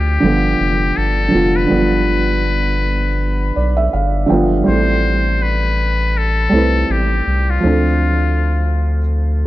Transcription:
Already playing: sub bass D2, felt piano D3 F3 A3 C4 F4, muted trumpet G4
0.20 sub bass G1, felt piano D3 F3 G3
0.26 felt piano B3 F4
0.60 sub bass F1
0.97 sub bass G1, muted trumpet A4
1.28 felt piano D3 F3 G3
1.34 sub bass F1, felt piano B3 F4
1.56 muted trumpet B4
1.66 felt piano D3 F3 G3
1.71 sub bass G1, felt piano B3 F4
3.56 sub bass B1, felt piano D5
3.77 felt piano E5
3.93 sub bass G1, felt piano F5
4.26 felt piano D3 F3 G3 G5
4.31 sub bass G1, felt piano B3 F4
4.64 sub bass A1, felt piano G3 A3 C4, muted trumpet C5
4.69 felt piano E4 A4
5.42 muted trumpet B4
6.17 muted trumpet A4
6.50 sub bass C2, felt piano G3 A3 C4
6.55 felt piano E4 B4
6.90 sub bass A1, muted trumpet G4
7.27 sub bass C2
7.50 muted trumpet F4
7.60 sub bass D2, felt piano F3 A3 C4
7.65 felt piano D4 A4

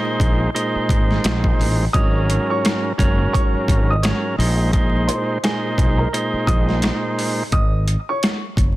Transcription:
Already playing: tonewheel organ A#2 G#3 D#4 C5
0.20 fretless electric bass A#1, kick, closed hi-hat
0.55 tonewheel organ A#2 G#3 D#4 C5, closed hi-hat
0.75 muted fretless electric bass stroke
0.89 fretless electric bass G#1, kick, closed hi-hat
1.11 snare
1.24 fretless electric bass A#1, cross-stick, snare, closed hi-hat
1.44 kick
1.59 fretless electric bass A1, open hi-hat
1.93 fretless electric bass G#1, tonewheel organ G#2 F#3 C#4 A#4, upright piano D#5 D#6, kick, closed hi-hat
2.30 closed hi-hat
2.50 upright piano C#5 C#6
2.65 cross-stick, snare, closed hi-hat
2.98 fretless electric bass F#1, tonewheel organ G#2 F#3 C#4 A#4, kick, closed hi-hat
3.33 upright piano C#5 C#6, kick, closed hi-hat
3.54 muted fretless electric bass stroke
3.68 fretless electric bass G#1, kick, closed hi-hat
3.90 upright piano D#5 D#6
4.03 tonewheel organ G#2 F#3 C#4 A#4, cross-stick, snare, closed hi-hat
4.38 fretless electric bass A#1, tonewheel organ A#2 G#3 D#4 C5, open hi-hat
4.73 tonewheel organ A#2 G#3 D#4 C5, kick, closed hi-hat
5.07 upright piano C5 C6, closed hi-hat
5.43 tonewheel organ A#2 G#3 D#4 C5, upright piano G#4 G#5, cross-stick, snare, closed hi-hat
5.78 fretless electric bass B1, kick, closed hi-hat
5.98 upright piano A#4 A#5
6.13 tonewheel organ A#2 G#3 D#4 C5, closed hi-hat
6.33 muted fretless electric bass stroke
6.47 fretless electric bass A#1, upright piano D#5 D#6, kick, closed hi-hat
6.69 snare
6.82 cross-stick, snare, closed hi-hat
7.19 open hi-hat
7.52 fretless electric bass G#1, upright piano D#5 D#6, kick, closed hi-hat
7.88 closed hi-hat
8.09 upright piano C#5 C#6
8.23 cross-stick, snare, closed hi-hat
8.57 fretless electric bass F#1, kick, closed hi-hat

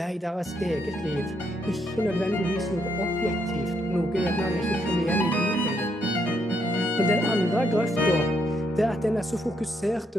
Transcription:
0.44 grand piano D#2, cello F#3, violin F#5
0.57 cello G#3, violin G#5
0.69 grand piano F#3 D#4 F#4, cello A#3, violin A#5
0.93 cello G#3, violin G#5
1.05 cello F#3, violin F#5
1.16 grand piano F#3 D#4 F#4, cello G#3, violin G#5
1.40 grand piano A#2, cello F#3, violin F#5
1.63 cello D#3, grand piano F#3 D#4 F#4, violin D#5
1.86 cello D#3, violin D#5
1.98 cello F3, violin F5
2.09 cello D#3, grand piano F#3 D#4 F#4, violin D#5
2.32 grand piano C#2, cello F3, violin F5
2.44 cello D#3, violin D#5
2.56 cello C#3, grand piano F3 F4 G#4, violin C#5
2.78 cello F3, violin F5
3.02 grand piano F3 F4 G#4
3.25 grand piano D2
3.48 grand piano F3 F4 A#4
3.93 grand piano F3 F4 A#4
4.16 grand piano D#2, cello F#3, violin F#5
4.27 cello G#3, violin G#5
4.39 grand piano F#3 D#4 A#4, cello A#3, violin A#5
4.62 cello G#3, violin G#5
4.74 cello F#3, violin F#5
4.85 grand piano F#3 D#4 A#4, cello A#3, violin A#5
5.08 grand piano G#2, cello G#3, violin G#5
5.20 cello B3, violin B5
5.32 grand piano G#3 D#4 B4, cello D#4, violin D#6
5.54 cello B3, violin B5
5.66 cello A#3, violin A#5
5.78 cello G#3, grand piano G#3 D#4 B4, violin G#5
6.02 grand piano A#2, cello F#3, violin F#5
6.14 cello F3, violin F5
6.26 cello D#3, grand piano F#3 D#4 A#4, violin D#5
6.49 cello F#3, violin F#5
6.62 cello F3, violin F5
6.73 grand piano F#3 D#4 A#4, cello F#3, violin F#5
6.97 grand piano A#2, cello F3, violin F5
7.22 cello F#3, grand piano G#3 D4 A#4, violin F#5
7.46 cello F3, violin F5
7.72 grand piano G#3 D4 A#4
7.96 grand piano D#2 D#3 F#3 D#4 A#4 D#5, cello D#4, violin D#5

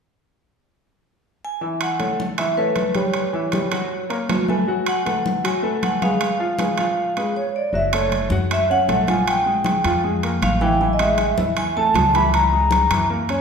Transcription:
1.45 vibraphone G#5
1.61 grand piano E3 E4 E5, high conga
1.81 vibraphone F#5, high conga, high timbale
1.99 grand piano A3 A4 C#5, high conga, high timbale
2.20 high conga
2.38 grand piano E3 E4 E5, vibraphone E5, high conga, high timbale
2.57 grand piano A3 A4 C#5, vibraphone B4, high conga
2.76 high conga, high timbale
2.95 grand piano G3 G4 B4, vibraphone C#5, high conga, high timbale
3.14 high conga, high timbale
3.33 grand piano E3 E4 E5, high conga
3.52 grand piano G3 G4 B4, high conga, high timbale
3.72 grand piano F#3 F#4 F#5, high conga, high timbale
3.92 high conga
4.10 grand piano A#3 A#4 C#5, high conga, high timbale
4.29 high conga, high timbale, low timbale
4.48 grand piano A3 A4 B4, vibraphone G#5, high conga
4.68 grand piano F#3 F#4 F#5, high conga
4.86 vibraphone F#5, high conga, high timbale
5.05 grand piano A3 A4 B4, high conga, high timbale
5.26 high conga
5.44 grand piano F#3 F#4 F#5, vibraphone G#5, high conga, high timbale
5.62 grand piano A3 A4 B4, high conga
5.83 vibraphone F#5, high conga, high timbale
6.02 grand piano G#3 G#4 B4, vibraphone F5, high conga, high timbale
6.21 high conga, high timbale
6.40 grand piano F3 F4 F5, high conga
6.59 grand piano G#3 G#4 B4, high conga, high timbale
6.78 grand piano F3 F4 F5, high conga, high timbale
6.97 high conga
7.17 grand piano G#3 G#4 B4, high conga, high timbale
7.36 flute C#5, vibraphone C#5
7.54 flute D5, vibraphone D5
7.73 upright bass F#1, grand piano F#3 F#4, flute E5, vibraphone E5, high conga
7.93 grand piano A3 A4, flute C#5, vibraphone C#5, high conga, high timbale
8.11 high conga, high timbale
8.30 upright bass F#2, grand piano F#4 F#5, high conga
8.50 flute E5, vibraphone E5, high conga, high timbale
8.70 grand piano C#4 C#5, flute F#5, vibraphone F#5, high conga
8.88 upright bass A#1, grand piano A3 A4, high conga, high timbale
9.08 grand piano F3 F4, vibraphone G#5, flute G#5, high conga, high timbale
9.27 vibraphone G5, flute G5, high conga, high timbale
9.46 grand piano G#3 G#4, high conga
9.64 high conga, high timbale
9.84 upright bass F2, grand piano F3 F4, high conga, high timbale
10.03 grand piano G#3 G#4, high conga
10.23 grand piano A#3 A#4, high conga, high timbale
10.42 upright bass A1, flute F5, vibraphone F5, high conga, high timbale
10.61 grand piano E3 E4, flute G5, vibraphone G5, high conga
10.80 grand piano E3 E4, flute G#5, vibraphone G#5, high conga
10.92 flute D#5, vibraphone D#5
10.99 grand piano G#3 G#4, flute E5, vibraphone E5, high conga, high timbale
11.18 high conga, high timbale
11.38 upright bass E2, grand piano E4 E5, high conga
11.56 flute G#5, vibraphone G#5, high conga, high timbale
11.75 grand piano A3 A4, flute A5, vibraphone A5, high conga
11.94 upright bass C#2, grand piano G#3 G#4, high conga, high timbale, low timbale
12.14 grand piano E3 E4, flute B5, vibraphone B5, high conga, high timbale
12.32 flute A#5, vibraphone A#5, high conga, high timbale
12.52 grand piano G#3 G#4, high conga
12.71 high conga, high timbale
12.90 upright bass F#2, grand piano E3 E4, high conga, high timbale
13.09 grand piano A#3 A#4, high conga
13.29 grand piano C#4 C#5, high conga, high timbale

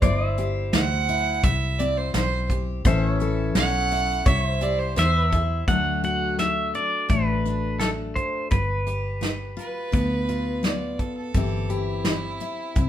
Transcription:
Already playing: fiddle D5
0.02 fingered electric bass G1, steel-string acoustic guitar G2 E4, pedal steel guitar C5 D5, kick, closed hi-hat
0.28 pedal steel guitar E5
0.38 steel-string acoustic guitar G4, closed hi-hat
0.73 fingered electric bass D2, steel-string acoustic guitar E3, fiddle F#5, snare, closed hi-hat
1.08 steel-string acoustic guitar E4, closed hi-hat
1.43 fingered electric bass C2, steel-string acoustic guitar G2, fiddle E5, kick, closed hi-hat
1.79 steel-string acoustic guitar C4, fiddle D5, closed hi-hat
1.97 fiddle C5
2.14 fingered electric bass B1, steel-string acoustic guitar E3, fiddle C5, snare, closed hi-hat
2.50 steel-string acoustic guitar G4, kick, closed hi-hat
2.85 fingered electric bass A1, steel-string acoustic guitar A2 E3 C#4 E4 A4, pedal steel guitar C5 E5, kick, closed hi-hat
3.07 pedal steel guitar C#5
3.20 steel-string acoustic guitar A4, closed hi-hat
3.55 fingered electric bass B1, steel-string acoustic guitar E3, fiddle F#5, snare, closed hi-hat
3.91 steel-string acoustic guitar E4, closed hi-hat
4.26 fingered electric bass C2, steel-string acoustic guitar C3 E4, pedal steel guitar C#5 E5, fiddle E5, kick, closed hi-hat
4.46 pedal steel guitar C5
4.61 steel-string acoustic guitar G4, fiddle D5, closed hi-hat
4.79 fiddle C5
4.96 fingered electric bass E2, steel-string acoustic guitar E3, fiddle C5, pedal steel guitar E5, snare, closed hi-hat
5.32 steel-string acoustic guitar E4, kick, closed hi-hat
5.68 fingered electric bass D2, steel-string acoustic guitar D3 F#3 A3 D4 F#4, pedal steel guitar F#5, kick, closed hi-hat
6.03 steel-string acoustic guitar F#4, pedal steel guitar F#5, closed hi-hat
6.39 steel-string acoustic guitar F#3, pedal steel guitar E5, snare, closed hi-hat
6.74 steel-string acoustic guitar D4, pedal steel guitar D5, closed hi-hat
7.09 fingered electric bass A1, steel-string acoustic guitar A2 A3, pedal steel guitar B4, kick, closed hi-hat
7.45 steel-string acoustic guitar D4, closed hi-hat
7.80 steel-string acoustic guitar F#3 A3, pedal steel guitar A4, snare, closed hi-hat
8.16 pedal steel guitar C5, kick, closed hi-hat
8.51 fingered electric bass G1, steel-string acoustic guitar G2, pedal steel guitar B4, kick, closed hi-hat
8.87 steel-string acoustic guitar G4, closed hi-hat
9.21 steel-string acoustic guitar G3, snare, closed hi-hat
9.57 steel-string acoustic guitar F4, fiddle B4, closed hi-hat
9.92 fingered electric bass D2, steel-string acoustic guitar D3 B3, kick, closed hi-hat
10.29 steel-string acoustic guitar F4, closed hi-hat
10.63 steel-string acoustic guitar G3 B3, fiddle D5, snare, closed hi-hat
10.99 fiddle A4, kick, closed hi-hat
11.17 fiddle A4
11.34 fingered electric bass G1, steel-string acoustic guitar G2 E3 C4 E4 G4, kick, closed hi-hat
11.69 fiddle E4, steel-string acoustic guitar G4, closed hi-hat
12.05 steel-string acoustic guitar E3, snare, closed hi-hat
12.40 steel-string acoustic guitar E4, closed hi-hat
12.76 fingered electric bass C2, steel-string acoustic guitar G2 C4, kick, closed hi-hat

